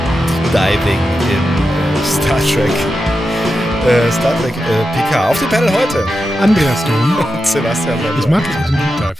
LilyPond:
<<
  \new Staff \with { instrumentName = "Lead electric guitar" } { \time 4/4 \key a \major \tempo 4 = 158 r1 | r1 | r1 | r4 \tuplet 3/2 { g'8 d''8 g''8 d''8 b'8 e''8 b''8 e''8 d''8 } |
\tuplet 3/2 { g''8 d'''8 g''8 } e''2 r4 | r2 \tuplet 3/2 { b''8 g''8 e''8 g''8 e''8 d''8 } | }
  \new Staff \with { instrumentName = "Distorted electric guitar" } { \clef bass \time 4/4 \key a \major <e, b, e>4. <e, b, e>4. <e, b, e>4 | <g, d g>4. <g, d g>4. <g, d g>8 <a, e a>8~ | <a, e a>4 <a, e a>4. <a, e a>4 r8 | e,4 d8 r8 e,8 e,8 d8 e,8 |
g,4 e,4 d4 a,4 | e,4 d8 r8 e,8 e,8 d8 e,8 | }
  \new Staff \with { instrumentName = "Picked electric bass" } { \clef bass \time 4/4 \key a \major e,,8 e,,8 e,,8 e,,8 e,,8 e,,8 e,,8 fis,,8 | g,,8 g,,8 g,,8 g,,8 g,,8 g,,8 g,,8 a,,8 | a,,8 a,,8 a,,8 a,,8 a,,8 a,,8 a,,8 a,,8 | r1 |
r1 | r1 | }
  \new DrumStaff \with { instrumentName = "Drums" } \drummode { \time 4/4 <hho bd>4 <hho sn>8. bd16 <hho bd>4 <hho sn>4 | <hho bd>4 <hho sn>8. bd16 <hho bd>4 <hho sn>4 | <hho bd>4 <hho sn>8. bd16 <hho bd>4 sn8 sn8 | r4 r4 r4 r4 |
r4 r4 r4 r4 | r4 r4 r4 r4 | }
>>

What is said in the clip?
Deep Diving in äh, Star Trek. Äh, Star Trek äh, PK. Auf dem Panel heute. Andreas Dom. Und Sebastian Sonntag. Ich mag das mit dem Deep Dive